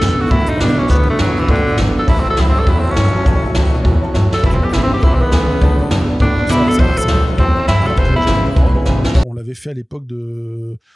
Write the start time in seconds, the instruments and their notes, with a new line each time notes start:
Already playing: tenor saxophone A4
0.01 upright bass F#2, steel-string acoustic guitar D3 F#3 B3 F#4 A4, snare, open hi-hat
0.20 steel-string acoustic guitar B3 F#4 A4, tenor saxophone F#4, muted upright bass stroke
0.30 upright bass A2, clean electric guitar D3 A3, steel-string acoustic guitar F#3 B3 F#4 A4, tenor saxophone E4, kick, open hi-hat
0.49 steel-string acoustic guitar B3 F#4 A4, tenor saxophone D#4, muted upright bass stroke
0.60 upright bass B2, steel-string acoustic guitar D3 F#3 B3 F#4 A4, tenor saxophone D4, snare, open hi-hat
0.79 steel-string acoustic guitar B3 F#4 A4, tenor saxophone C#4, muted upright bass stroke
0.89 upright bass D2, steel-string acoustic guitar D3 F#3 B3 F#4 A4, clean electric guitar A3, tenor saxophone B3, kick, open hi-hat
1.08 tenor saxophone A3, steel-string acoustic guitar B3 F#4 A4, muted upright bass stroke
1.19 upright bass F#2, steel-string acoustic guitar D3 F#3 B3 F#4 A4, tenor saxophone F#3, snare, open hi-hat
1.37 tenor saxophone E3, steel-string acoustic guitar B3 F#4 A4, muted upright bass stroke
1.48 upright bass A2, clean electric guitar D3 A3, tenor saxophone D3, steel-string acoustic guitar F#3 B3 F#4 A4, kick, open hi-hat
1.67 steel-string acoustic guitar B3 F#4 A4, muted upright bass stroke
1.78 upright bass G#1, steel-string acoustic guitar D3 F#3 B3 F#4 A4, snare, open hi-hat
1.96 steel-string acoustic guitar B3 F#4 A4, tenor saxophone A4, muted upright bass stroke
2.06 upright bass A1, steel-string acoustic guitar A2 E3 F#3 A3 C#4 F#4, tenor saxophone E4, upright piano C#5 E5 A5, kick, open hi-hat
2.20 tenor saxophone C4
2.24 steel-string acoustic guitar A3 C#4 F#4, upright piano C#5 E5 F#5, muted upright bass stroke
2.29 steel-string acoustic guitar F#3, tenor saxophone A4
2.36 upright bass C#2, steel-string acoustic guitar A2 E3 F#3 A3 C#4 F#4, upright piano C#5 B5, snare
2.40 tenor saxophone E4
2.49 tenor saxophone C4
2.54 steel-string acoustic guitar A3 C#4 F#4, upright piano C#5 E5 A5, muted upright bass stroke
2.58 steel-string acoustic guitar F#3, tenor saxophone A4
2.66 upright bass E2, clean electric guitar A2 E3, steel-string acoustic guitar F#3 A3 C#4 F#4, tenor saxophone E4, upright piano C#5 E5 F#5, kick, open hi-hat
2.79 tenor saxophone C4
2.83 steel-string acoustic guitar A3 C#4 F#4, upright piano C#5 E5 A5, muted upright bass stroke
2.88 steel-string acoustic guitar F#3, tenor saxophone C#4
2.94 upright bass G2, steel-string acoustic guitar A2 E3 F#3, upright piano C#5 E5 A5, snare
2.98 steel-string acoustic guitar A3 C#4 F#4
3.13 steel-string acoustic guitar A3 C#4 F#4, upright piano C#5 E5 A5, muted upright bass stroke
3.17 steel-string acoustic guitar F#3
3.24 upright bass A1, steel-string acoustic guitar A2 E3 F#3 A3 C#4 F#4, upright piano C#5 E5 A5, kick, open hi-hat
3.41 steel-string acoustic guitar F#4, upright piano C#5 E5 A5, muted upright bass stroke
3.46 steel-string acoustic guitar F#3 A3 C#4
3.53 upright bass C#2, steel-string acoustic guitar A2 E3 F#3 A3 C#4, upright piano C#5 E5 A5, snare
3.58 steel-string acoustic guitar F#4
3.72 steel-string acoustic guitar A3 C#4 F#4, upright piano C#5 E5 A5, muted upright bass stroke
3.77 steel-string acoustic guitar F#3
3.83 upright bass E2, clean electric guitar A2 E3, steel-string acoustic guitar F#3, upright piano C#5 E5 A5, kick, open hi-hat
3.87 steel-string acoustic guitar A3 C#4 F#4
4.01 steel-string acoustic guitar F#3 A3 C#4 F#4, upright piano C#5 E5 A5, muted upright bass stroke
4.13 upright bass G2, steel-string acoustic guitar A2 E3 F#3 A3 C#4 F#4, upright piano C#5 E5 A5, snare
4.32 steel-string acoustic guitar F#3 A3 C#4 F#4, tenor saxophone A4, upright piano C#5 E5 A5, muted upright bass stroke, snare
4.42 upright bass E1, clean electric guitar E2 B2, steel-string acoustic guitar E3 G#3 B3 C#4 G#4, tenor saxophone E4, upright piano B4 E5 G#5, kick, open hi-hat
4.53 tenor saxophone C4
4.62 steel-string acoustic guitar B3 C#4 G#4, tenor saxophone G4, upright piano B4 E5 G#5, muted upright bass stroke
4.73 upright bass G#1, clean electric guitar E2 C#3, steel-string acoustic guitar E3 G#3 B3 C#4 G#4, tenor saxophone E4, upright piano B4 E5 G#5, snare, open hi-hat
4.83 tenor saxophone C4
4.91 steel-string acoustic guitar B3 C#4 G#4, tenor saxophone G4, upright piano B4 E5 F#5, muted upright bass stroke
5.02 upright bass B1, clean electric guitar E2 B2, steel-string acoustic guitar G#3 B3 C#4 G#4, tenor saxophone E4, upright piano B4 E5 G#5, kick, open hi-hat
5.14 tenor saxophone C4
5.21 tenor saxophone B3, steel-string acoustic guitar B3 C#4 G#4, upright piano B4 E5 G#5, muted upright bass stroke
5.32 upright bass D2, clean electric guitar E2 C#3, steel-string acoustic guitar E3 G#3 B3 C#4 G#4, upright piano B4 E5 G#5, snare, open hi-hat
5.49 steel-string acoustic guitar B3 C#4 G#4, upright piano B4 E5 G#5
5.61 upright bass D2, steel-string acoustic guitar D3 F#3 B3 F#4 A4, clean electric guitar A3, upright piano D5 F#5 A5, kick, open hi-hat
5.79 steel-string acoustic guitar B3 F#4 A4, upright piano D5 F#5 A5, muted upright bass stroke
5.90 upright bass F#2, steel-string acoustic guitar D3 F#3 B3 F#4 A4, upright piano D5 F#5 A5, snare, open hi-hat
6.09 steel-string acoustic guitar B3 F#4 A4, upright piano D5 F#5 A5, muted upright bass stroke
6.19 upright bass A2, clean electric guitar D3 A3, steel-string acoustic guitar F#3 B3 F#4 A4, tenor saxophone D4, upright piano D5 F#5 B5, kick, open hi-hat
6.38 steel-string acoustic guitar B3 F#4 A4, upright piano D5 F#5 A5, muted upright bass stroke
6.49 upright bass B2, steel-string acoustic guitar D3 F#3 B3 F#4 A4, tenor saxophone E4, upright piano D5 F#5 B5, snare, open hi-hat
6.67 steel-string acoustic guitar B3 F#4 A4, tenor saxophone A4, upright piano D5 F#5 A5, muted upright bass stroke
6.79 upright bass A1, steel-string acoustic guitar A2 E3 F#3 A3 C#4 F#4, tenor saxophone C5, upright piano C#5 E5 A5, kick, open hi-hat
6.97 steel-string acoustic guitar F#3 A3 C#4 F#4, tenor saxophone A4, upright piano C#5 E5 A5, muted upright bass stroke
7.08 upright bass C#2, steel-string acoustic guitar A2 E3 F#3 A3 C#4 F#4, upright piano C#5 E5, snare, open hi-hat
7.27 steel-string acoustic guitar F#3 A3 C#4 F#4, upright piano C#5 E5 A5, muted upright bass stroke
7.37 upright bass E2, clean electric guitar A2 E3, steel-string acoustic guitar F#3 A3 C#4 F#4, tenor saxophone C4, upright piano C#5 E5 A5, kick, open hi-hat
7.56 steel-string acoustic guitar F#3 A3 C#4 F#4, upright piano C#5 E5 A5
7.66 upright bass G2, steel-string acoustic guitar A2 E3 F#3 A3 C#4 F#4, tenor saxophone E4, upright piano C#5 E5 A5, snare, open hi-hat
7.85 steel-string acoustic guitar F#3 A3 C#4 F#4, tenor saxophone A4, upright piano C#5 E5, muted upright bass stroke
7.97 upright bass E1, clean electric guitar E2 B2, steel-string acoustic guitar E3 G#3 B3 C#4 G#4, upright piano B4 E5 G#5, tenor saxophone C5, kick, open hi-hat
8.14 steel-string acoustic guitar B3 C#4 G#4, tenor saxophone E4, upright piano B4 E5 G#5, muted upright bass stroke
8.27 upright bass G#1, clean electric guitar E2 C#3, steel-string acoustic guitar E3 G#3 B3 C#4 G#4, upright piano B4 E5 G#5, snare, open hi-hat
8.44 steel-string acoustic guitar B3 C#4 G#4, upright piano B4 E5 G#5, muted upright bass stroke
8.55 upright bass B1, clean electric guitar E2 B2, steel-string acoustic guitar G#3 B3 C#4 G#4, upright piano B4 E5 G#5, kick, open hi-hat
8.74 steel-string acoustic guitar B3 C#4 G#4, upright piano B4 E5 G#5, muted upright bass stroke
8.85 upright bass G#1, clean electric guitar E2 C#3, steel-string acoustic guitar E3 G#3 B3 C#4 G#4, upright piano B4 E5 G#5, snare
9.03 steel-string acoustic guitar B3 C#4 G#4, upright piano B4 E5 G#5, muted upright bass stroke, snare
9.14 upright bass A1, steel-string acoustic guitar A2 E3 F#3 A3 C#4 F#4, upright piano C#5 E5 A5, kick, crash